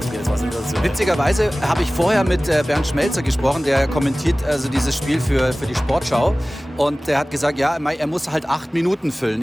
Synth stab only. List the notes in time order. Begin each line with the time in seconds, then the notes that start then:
0.27 A3 D4 F#4 B4
0.76 A3 D4 F#4 B4
1.01 A3 D4 F#4 B4
2.01 A3 D4 F#4 D5
2.26 A3 D4 F#4 B4
2.76 A3 D4 F#4 B4
3.02 A3 D4 F#4 B4
3.89 A3 D4 F#4 B4
4.26 A3 D4 F#4 B4
4.76 A3 D4 F#4 B4
5.01 A3 D4 F#4 B4
5.51 A3 D4 F#4 C#5
5.64 A3 D4 F#4 C#5
6.27 A3 D4 F#4 B4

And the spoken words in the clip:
zu gehen. Das war sensationell. Witzigerweise habe ich vorher mit äh, Bernd Schmelzer gesprochen, der kommentiert also dieses Spiel für, für die Sportschau. Und der hat gesagt, ja, er muss halt acht Minuten füllen.